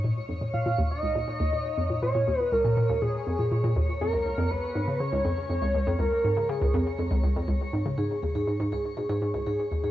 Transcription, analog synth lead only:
0.53 0.88 F5 loud
0.91 1.99 D#5 loud
2.02 2.39 C#5 loud
2.39 2.54 B4 loud
2.52 3.01 A#4 medium
3.02 3.72 G#4 medium
4.01 4.52 A#4 loud
4.51 5.02 B4 loud
5.00 6.01 C#5 loud
6.00 6.51 A#4 loud
6.49 6.99 G#4 medium

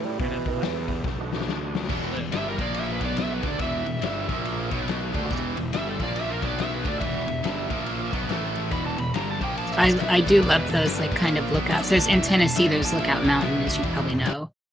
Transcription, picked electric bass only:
0.00 0.19 A2 loud
0.20 0.61 B2 medium
0.62 1.03 E2 medium
1.04 1.46 B1 medium
1.47 1.88 D2 medium
1.90 2.14 E1 medium
2.15 2.31 E1 medium
2.32 2.56 G1 medium
2.58 2.98 A#1 medium
3.01 3.41 B1 medium
3.43 3.59 D2 medium
3.59 3.84 E1 medium
3.87 4.02 E1 medium
4.03 4.27 G1 medium
4.29 4.69 A#1 medium
4.72 5.11 B1 medium
5.14 5.29 D2 medium
5.31 5.55 E1 medium
5.57 5.72 E1 medium
5.74 5.98 G1 medium
6.00 6.39 A#1 loud
6.42 6.82 B1 medium
6.85 7.00 D2 medium
7.01 7.26 E1 medium
7.28 7.43 E1 medium
7.44 7.69 G1 medium
7.70 8.10 A#1 medium
8.13 8.28 B1 medium
8.28 8.69 A1 medium
8.72 8.97 E1 medium
8.98 9.13 E1 medium
9.14 9.39 G1 medium
9.41 9.81 A#1 medium
9.84 10.23 B1 medium
10.27 10.42 D2 medium
10.43 10.67 E1 loud
10.69 10.84 E1 medium
10.85 11.10 G1 medium
11.12 11.51 A#1 medium
11.54 11.94 B1 medium
11.96 12.12 D2 medium
12.13 12.38 E1 medium
12.40 12.55 E1 medium
12.56 12.80 G1 medium
12.82 13.22 A#1 medium
13.24 13.64 B1 medium
13.67 13.82 D2 medium
13.83 14.08 E1 medium
14.10 14.25 E1 medium
14.26 14.34 G1 medium

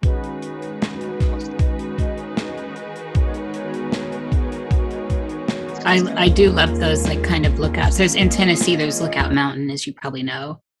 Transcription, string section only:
0.03 9.34 D#3 medium
0.03 5.84 D#4 medium
0.03 5.84 F#4 medium
0.03 9.34 G#4 medium
0.03 5.84 B4 medium
2.77 5.85 A#4 medium
5.88 9.34 A#3 medium
5.88 9.34 C#4 medium
5.88 9.34 F4 medium

